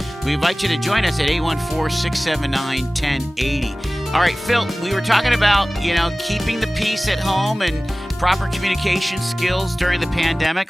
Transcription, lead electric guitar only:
3.85 4.04 G4 medium
4.06 4.66 A4 medium
4.69 4.75 A#4 medium
4.92 5.33 D#5 medium
5.33 5.73 D5 medium
5.76 5.96 F5 loud
5.97 6.37 D#5 medium
6.40 6.61 D5 medium
6.62 7.43 D#5 medium

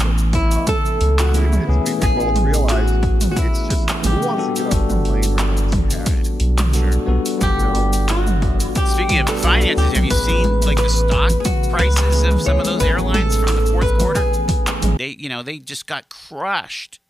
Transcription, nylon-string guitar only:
0.35 0.68 E4 medium
0.69 1.16 A4 loud
1.20 1.35 F#4 medium
1.36 1.84 E4 medium
2.03 2.71 G#4 loud
2.71 3.30 F#4 loud
3.31 3.37 F#4 medium
3.38 4.01 E4 medium
4.06 4.53 G4 medium
7.43 8.10 G4 medium
8.10 8.77 F#4 medium
8.77 9.25 G4 medium
9.28 9.44 A4 medium
9.44 9.77 F#4 medium
9.78 9.87 G4 medium
10.10 10.77 B4 loud
10.78 11.35 B4 loud
11.40 11.46 G#4 medium
11.45 11.80 F#4 loud
11.79 12.46 B4 loud
12.46 12.80 C#5 loud
12.80 12.89 B4 loud
13.14 13.82 A4 loud
13.82 14.13 B4 loud
14.16 14.97 G#4 medium

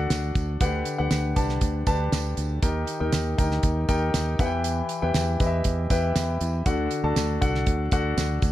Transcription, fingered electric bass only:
0.11 0.32 D2 medium
0.35 0.56 D2 medium
0.61 0.82 D2 medium
1.00 1.10 D2 medium
1.12 1.32 D2 medium
1.37 1.57 C2 medium
1.62 1.82 D2 medium
1.87 2.08 D2 medium
2.12 2.33 D2 medium
2.38 2.58 D2 medium
2.63 2.83 D#2 loud
3.01 3.11 D#2 medium
3.14 3.34 D#2 medium
3.39 3.59 D2 medium
3.63 3.84 D#2 medium
3.89 4.10 D#2 medium
4.15 4.35 D#2 medium
4.39 4.81 E2 medium
5.03 5.13 E2 medium
5.15 5.36 E2 medium
5.40 5.61 E2 medium
5.65 5.86 E2 medium
5.91 6.11 E2 medium
6.16 6.37 E2 medium
6.41 6.62 E2 medium
6.66 6.87 D2 medium
7.04 7.14 D2 medium
7.16 7.37 D2 loud
7.42 7.63 C2 medium
7.67 7.88 D2 loud
7.92 8.13 D2 medium
8.17 8.38 D2 medium
8.42 8.51 D2 loud

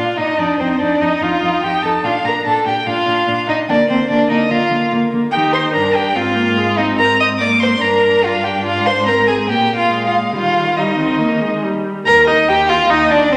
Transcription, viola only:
0.00 0.18 D4 soft
0.19 0.39 D4 soft
0.40 0.60 D#4 soft
0.61 0.80 D#4 soft
0.81 1.00 D#4 soft
1.01 1.21 D#4 soft
1.21 1.41 D#4 soft
1.42 1.63 D#4 soft
1.63 1.83 D#4 soft
1.84 2.04 D#4 soft
2.04 2.25 D4 soft
2.25 2.46 D4 soft
2.46 2.66 D4 soft
2.67 2.87 D4 soft
2.88 3.07 D4 soft
3.08 3.28 D4 soft
3.29 3.49 D4 soft
3.50 3.69 D4 soft
3.70 3.89 A#3 soft
3.90 4.10 A#3 soft
4.10 4.30 A#3 soft
4.30 4.50 A#3 soft
4.51 4.71 A#3 soft
4.71 4.91 A#3 soft
4.92 5.12 A#3 soft
5.13 5.32 A#3 soft
5.33 5.74 D#4 soft
5.73 6.17 D4 soft
6.16 6.37 C4 soft
6.36 6.58 A#3 soft
6.57 6.80 G#3 medium
6.78 7.41 C4 medium
7.40 7.81 A#3 soft
7.81 9.07 D4 soft
9.06 9.49 C4 soft
9.47 9.91 A#3 soft
9.90 10.35 G#3 soft
10.33 10.73 G3 soft
10.77 10.97 G3 soft
10.98 11.20 C4 medium
11.19 11.42 A#3 soft
11.41 11.65 G#3 soft
11.63 12.05 G3 soft
12.06 12.29 A#4 medium
12.27 12.50 D#4 medium
12.49 12.71 G4 medium
12.70 12.91 F4 medium
12.90 13.12 D#4 medium
13.11 13.33 D4 medium
13.32 13.37 C4 medium

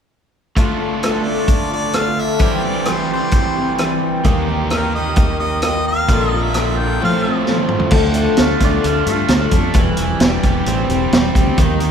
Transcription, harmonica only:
1.04 1.26 A4 medium
1.25 1.71 D5 medium
1.73 1.97 D5 medium
1.96 2.21 F5 medium
2.20 2.66 E5 medium
2.65 2.92 D5 medium
2.90 3.11 C5 medium
3.13 3.99 C5 medium
4.72 4.93 A#4 medium
4.95 5.37 D#5 medium
5.39 5.61 D#5 medium
5.63 5.84 D#5 medium
5.88 6.29 F5 medium
6.29 6.45 D#5 medium
6.43 6.80 E5 medium
6.79 7.01 G5 medium
7.04 7.45 F5 medium

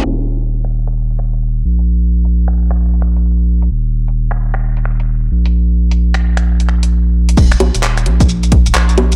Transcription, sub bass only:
0.05 1.63 D#1 medium
1.65 3.69 A#1 medium
3.71 5.29 D#1 medium
5.31 7.36 A#1 medium
7.37 7.55 D#1 loud
7.60 7.70 A#1 medium
7.75 8.08 D#1 loud
8.06 8.60 A#1 medium
8.66 8.72 D#1 medium
8.75 9.15 A#1 medium

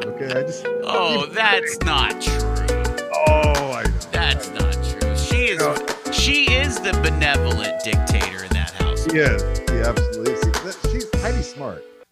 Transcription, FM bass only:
1.81 2.03 B1 loud
2.27 2.70 A1 medium
2.69 2.91 B1 medium
3.85 3.97 A1 medium
4.14 4.36 D2 loud
4.60 4.91 C2 medium
5.02 5.23 D2 loud
6.18 6.30 C2 loud
6.47 6.69 E2 loud
6.93 7.24 D2 medium
7.35 7.56 E2 loud
8.51 8.63 D2 medium
8.80 9.02 A1 loud
9.26 9.57 G1 medium
9.68 9.89 A1 loud
10.84 10.96 G1 loud
11.13 11.40 B1 loud

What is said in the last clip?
Okay, I just Oh, that's not true. oh I know That's I- not true. She is No. she is the benevolent dictator in that house. Yeah. She absolutely. See, that, she's Heidi smart.